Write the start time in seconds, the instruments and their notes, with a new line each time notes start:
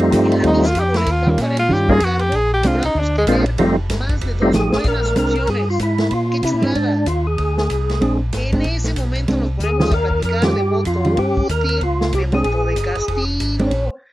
Already playing: tonewheel organ F2 G3 A3 C4 D#4 F4
0.12 tonewheel organ G2, hollow-body jazz guitar F3 A3 D#4 G4, kick, hi-hat pedal, ride
0.32 ride
0.44 tonewheel organ D#2, tenor saxophone D#4, kick, ride
0.63 tenor saxophone F4, snare
0.75 tonewheel organ F2, kick, hi-hat pedal, ride
0.79 tenor saxophone G4
0.94 tenor saxophone E4, snare, ride
1.06 tonewheel organ D#2, kick, ride
1.11 tenor saxophone F4
1.27 hollow-body jazz guitar D#3 G3 C#4 F4, tenor saxophone A#3
1.38 tonewheel organ A#2, tenor saxophone C#4, kick, hi-hat pedal, ride
1.57 tenor saxophone F4, ride
1.69 tonewheel organ G2, hollow-body jazz guitar D#3 G3 C#4 F4, kick
1.73 tenor saxophone G4
1.89 tonewheel organ G3 A#3 C#4 D#4 F4, tenor saxophone G#4, kick
2.00 tonewheel organ F2, tenor saxophone F#4, kick, hi-hat pedal, ride
2.19 tenor saxophone G4, ride
2.32 tonewheel organ A#1, tenor saxophone G#4, kick, ride
2.54 tenor saxophone G4
2.63 tonewheel organ C2, hollow-body jazz guitar G#3 C4 D4, tenor saxophone F4, kick, hi-hat pedal, ride
2.83 tonewheel organ C2, tenor saxophone D#4, ride
2.95 tonewheel organ D2, tenor saxophone D4, kick
3.18 tenor saxophone G#3
3.27 tonewheel organ A#1 G#3 A#3 C4 D4 F4, kick, hi-hat pedal, ride
3.46 ride
3.58 tonewheel organ F1 G3 A3 C4 D#4 F4, hollow-body jazz guitar F3 A3 D#4 G4, kick, ride
3.90 tonewheel organ G1, kick, snare, hi-hat pedal, ride
4.09 kick, ride
4.21 tonewheel organ F1, kick, ride
4.42 tonewheel organ G3 A3 C4 D#4 F4
4.53 tonewheel organ A1 G#4, hollow-body jazz guitar F3 A3 D#4 G4, snare, hi-hat pedal
4.72 tonewheel organ A1, snare
4.84 tonewheel organ A#1 A#4, kick, crash
5.04 snare
5.16 tonewheel organ C2 A#4, hollow-body jazz guitar G#3 C4 D4, kick, hi-hat pedal, ride
5.35 ride
5.47 tonewheel organ G2 G#4, kick, ride
5.70 tonewheel organ F4
5.79 tonewheel organ G#2 E4, kick, hi-hat pedal, ride
5.98 snare, ride
6.11 tonewheel organ A#2 F4, kick, ride
6.43 tonewheel organ C3 E4, kick, hi-hat pedal, ride
6.54 tonewheel organ A#2
6.62 tonewheel organ G#2, hollow-body jazz guitar G#3 C4 D4, ride
6.75 tonewheel organ G#2 D4, kick, ride
7.06 tonewheel organ D#2 F4, kick, hi-hat pedal, ride
7.27 tonewheel organ G#4
7.38 tonewheel organ D2, kick, ride
7.58 snare
7.70 tonewheel organ C2, kick, hi-hat pedal, ride
7.89 snare, ride
8.01 tonewheel organ A#1, hollow-body jazz guitar G#3 C4 D4, kick, ride
8.33 tonewheel organ G#1, kick, snare, hi-hat pedal, ride
8.52 hollow-body jazz guitar G#3 C4 D4, kick, ride
8.64 tonewheel organ A#1, kick, ride
8.84 snare
8.96 tonewheel organ B1, kick, hi-hat pedal, ride
9.15 ride
9.28 tonewheel organ C2, hollow-body jazz guitar G#3 C4 D4, kick, ride
9.60 tonewheel organ D2 G#4, hi-hat pedal
9.80 hollow-body jazz guitar D#3 G3 C#4 F4, snare
9.91 tonewheel organ D#2 A#4, kick, crash
10.11 kick
10.22 tonewheel organ F2 A#4, kick, hi-hat pedal, ride
10.42 hollow-body jazz guitar D#3 G3 C#4 F4, tonewheel organ G4, snare, ride
10.54 tonewheel organ G2
10.85 tonewheel organ F2 F4, kick, hi-hat pedal, ride
11.05 hollow-body jazz guitar D#3 G3 C#4 F4, ride
11.17 tonewheel organ G2 G4, kick, ride
11.37 tonewheel organ G2, kick
11.49 tonewheel organ D#2 A#4, kick, hi-hat pedal, ride
11.69 ride
11.81 tonewheel organ C#2 F4, kick, ride
12.01 snare
12.13 tonewheel organ C2 G4, kick, hi-hat pedal, ride
12.32 hollow-body jazz guitar G#3 C4 D4, tonewheel organ G#4, ride
12.44 tonewheel organ A#1, kick, ride
12.76 tonewheel organ G1, kick, hi-hat pedal, ride
12.95 tonewheel organ G1, ride
13.08 tonewheel organ F1, kick, ride
13.40 tonewheel organ G#1, kick, hi-hat pedal, ride
13.59 hollow-body jazz guitar G#3 C4 D4, ride
13.71 tonewheel organ A#1, kick, ride